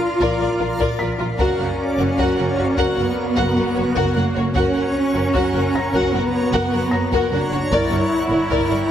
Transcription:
0.00 0.59 F4 medium
0.00 1.36 A#4 medium
0.00 1.36 D5 medium
0.00 1.36 F5 medium
0.20 0.29 A#1 medium
0.20 0.38 F4 medium
0.20 0.39 A#4 medium
0.20 0.39 D5 medium
0.20 taiko medium
0.39 0.49 A#1 soft
0.39 0.47 F4 soft
0.39 0.48 A#4 medium
0.39 0.48 D5 medium
0.59 0.68 A#1 soft
0.59 0.67 F4 medium
0.59 0.67 F4 soft
0.59 0.68 A#4 soft
0.79 0.88 A#1 medium
0.79 0.98 F4 medium
0.79 0.97 A#4 medium
0.79 0.98 D5 medium
0.79 taiko medium
0.98 1.08 A#1 soft
0.98 1.07 F4 soft
0.98 1.06 A#4 medium
0.98 1.07 D5 soft
0.98 3.32 B6 medium
1.18 1.28 A#1 soft
1.18 1.26 F4 medium
1.18 1.27 F4 medium
1.18 1.27 A#4 medium
1.39 1.47 F#1 medium
1.39 2.93 C#4 medium
1.39 1.58 F#4 medium
1.39 1.57 A#4 medium
1.39 4.51 A#4 medium
1.39 4.54 C#5 medium
1.39 1.57 F#5 medium
1.39 4.54 F#5 medium
1.39 taiko medium
1.58 1.67 F#1 soft
1.58 1.67 F#4 soft
1.58 1.66 A#4 soft
1.58 1.67 F#5 soft
1.98 2.07 F#1 medium
1.98 2.06 F#4 soft
1.98 2.06 A#4 soft
1.98 2.06 F#5 soft
2.17 2.26 F#1 medium
2.17 2.36 F#4 medium
2.17 2.36 A#4 medium
2.17 2.36 F#5 medium
2.17 taiko medium
2.37 2.46 F#1 medium
2.37 2.46 F#4 soft
2.37 2.46 A#4 soft
2.37 2.45 F#5 soft
2.57 2.65 F#1 soft
2.57 2.66 F#4 medium
2.57 2.66 F#4 soft
2.57 2.65 C#5 soft
2.77 2.85 F#1 medium
2.77 2.95 F#4 medium
2.77 2.95 A#4 medium
2.77 2.96 F#5 medium
2.77 taiko medium
2.96 3.05 F#1 soft
2.96 4.16 B3 medium
2.96 3.04 F#4 medium
2.96 3.04 A#4 medium
2.96 3.06 F#5 medium
3.36 3.44 F#1 medium
3.36 3.54 F#4 medium
3.36 3.55 A#4 medium
3.36 3.55 F#5 medium
3.36 taiko medium
3.55 3.64 F#1 soft
3.55 3.63 F#4 medium
3.55 3.65 A#4 soft
3.55 3.64 F#5 soft
3.75 3.84 F#1 medium
3.75 3.83 F#4 medium
3.75 3.85 F#4 medium
3.75 3.84 C#5 soft
3.95 4.04 F#1 medium
3.95 4.13 F#4 medium
3.95 4.14 A#4 medium
3.95 4.14 F#5 medium
3.95 taiko medium
4.14 4.24 F#1 soft
4.14 4.55 A#3 medium
4.14 4.22 F#4 medium
4.14 4.24 A#4 soft
4.14 4.24 F#5 medium
4.34 4.44 F#1 medium
4.34 4.42 F#4 medium
4.34 4.44 F#4 medium
4.34 4.43 C#5 medium
4.55 4.63 F#1 medium
4.55 6.10 C#4 medium
4.55 4.72 F#4 medium
4.55 4.74 A#4 medium
4.55 7.67 C#5 medium
4.55 7.67 F#5 medium
4.55 4.74 F#5 medium
4.55 7.67 A#5 medium
4.55 taiko medium
4.74 4.83 F#1 soft
4.74 4.82 F#4 soft
4.74 4.83 A#4 soft
4.74 4.83 F#5 soft
5.13 5.22 F#1 medium
5.13 5.21 F#4 medium
5.13 5.23 A#4 soft
5.13 5.22 F#5 soft
5.34 5.42 F#1 medium
5.34 5.52 F#4 medium
5.34 5.53 A#4 medium
5.34 5.52 F#5 medium
5.34 taiko medium
5.53 5.62 F#1 medium
5.53 5.61 F#4 medium
5.53 5.62 A#4 medium
5.53 5.62 F#5 medium
5.74 5.82 F#1 soft
5.74 5.82 F#4 soft
5.74 5.83 C#5 medium
5.74 6.90 A#5 soft
5.74 6.90 A#6 medium
5.93 6.01 F#1 medium
5.93 6.12 F#4 medium
5.93 6.12 A#4 medium
5.93 6.12 F#5 medium
5.93 taiko medium
6.13 6.21 F#1 medium
6.13 7.31 B3 medium
6.13 6.21 F#4 medium
6.13 6.21 A#4 medium
6.13 6.22 F#5 medium
6.52 6.60 F#1 medium
6.52 6.71 F#4 medium
6.52 6.71 A#4 medium
6.52 6.71 F#5 medium
6.52 taiko medium
6.72 6.80 F#1 medium
6.72 6.81 F#4 medium
6.72 6.80 A#4 medium
6.72 6.81 F#5 medium
6.91 7.00 F#1 medium
6.91 7.00 F#4 soft
6.91 7.00 F#4 medium
6.91 7.00 C#5 soft
6.91 8.90 A#5 soft
6.91 8.90 A#6 medium
7.11 7.19 F#1 medium
7.11 7.31 F#4 medium
7.11 7.30 A#4 medium
7.11 7.30 F#5 medium
7.11 taiko medium
7.31 7.39 F#1 medium
7.31 7.71 D4 medium
7.31 7.40 F#4 medium
7.31 7.39 A#4 medium
7.31 7.40 F#5 medium
7.51 7.59 F#1 medium
7.51 7.59 F#4 medium
7.51 7.60 F#4 medium
7.51 7.60 C#5 medium
7.71 7.79 G1 medium
7.71 8.90 E4 medium
7.71 7.89 A#4 medium
7.71 7.90 A#4 medium
7.71 8.90 D5 soft
7.71 7.90 D5 medium
7.71 8.90 G5 medium
7.71 8.90 A#5 soft
7.71 taiko medium
7.90 7.98 G1 soft
7.90 7.99 A#4 soft
7.90 7.99 A#4 medium
7.90 7.99 D5 soft
8.29 8.38 G1 medium
8.29 8.37 A#4 soft
8.29 8.39 A#4 medium
8.29 8.38 D5 soft
8.48 8.58 G1 medium
8.48 8.67 A#4 medium
8.48 8.69 A#4 medium
8.48 8.69 D5 medium
8.48 taiko medium
8.69 8.78 G1 soft
8.69 8.77 A#4 soft
8.69 8.78 A#4 soft
8.69 8.79 D5 soft

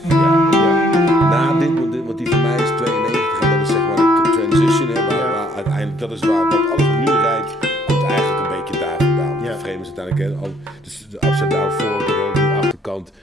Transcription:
0.00 0.10 F3 medium
0.00 0.17 F4 medium
0.10 0.52 E3 medium
0.10 0.42 E4 medium
0.10 0.99 E4 medium
0.10 darbuka dum medium
0.24 darbuka ka soft
0.46 0.53 A4 medium
0.51 0.94 G3 medium
0.51 0.95 G4 medium
0.51 1.78 G4 loud
0.51 darbuka ka soft
0.65 darbuka ka soft
0.79 darbuka ka soft
0.93 1.07 F3 medium
0.93 1.13 F4 medium
0.93 1.10 F4 medium
0.93 darbuka tek medium
1.06 2.04 E3 medium
1.06 2.32 E4 medium
1.06 2.05 E4 medium
1.06 darbuka ka soft
1.21 darbuka dum medium
1.77 darbuka tek medium
2.05 darbuka ka soft
2.20 darbuka ka soft
2.26 3.60 F4 medium
2.32 3.42 G4 medium
2.32 darbuka dum medium
2.47 darbuka ka soft
2.58 3.13 A4 medium
2.86 3.08 B4 medium
3.08 4.17 B4 medium
3.14 4.31 A4 medium
3.14 darbuka tek medium
3.42 4.68 G4 medium
3.42 darbuka dum medium
3.69 4.03 F4 medium
3.97 4.31 E4 medium
3.97 darbuka tek medium
4.25 4.57 F4 medium
4.51 4.74 E4 medium
4.51 darbuka dum medium
4.68 6.02 F4 medium
4.68 darbuka ka soft
4.96 6.21 G4 medium
5.10 6.27 A4 medium
5.66 darbuka dum medium
6.22 6.57 E4 medium
6.22 darbuka tek medium
6.51 7.86 F4 medium
6.78 8.05 G4 medium
6.78 darbuka dum medium
6.92 darbuka ka soft
7.07 8.17 A4 medium
7.61 7.96 C5 medium
7.61 darbuka tek medium
7.89 8.99 B4 medium
7.89 darbuka dum medium
8.10 8.73 G4 medium
8.17 9.35 A4 medium
8.45 darbuka tek medium
8.73 9.99 G4 medium
9.00 10.91 F4 medium
9.00 darbuka dum medium
9.14 darbuka ka soft
9.42 darbuka ka soft
9.70 darbuka ka soft
9.97 darbuka ka soft
10.11 darbuka dum medium
10.67 darbuka tek medium
10.95 darbuka ka soft
11.23 12.00 G4 medium
11.23 11.53 G4 medium
11.23 darbuka dum medium
11.51 12.08 A4 medium
11.51 11.80 A4 medium
11.78 12.09 B4 medium
11.78 12.71 B4 medium
12.00 12.36 G4 medium
12.06 12.36 A4 medium
12.06 12.71 A4 medium
12.06 darbuka tek medium
12.35 12.63 G4 medium
12.35 12.71 G4 medium
12.35 darbuka dum medium
12.62 12.71 F4 medium

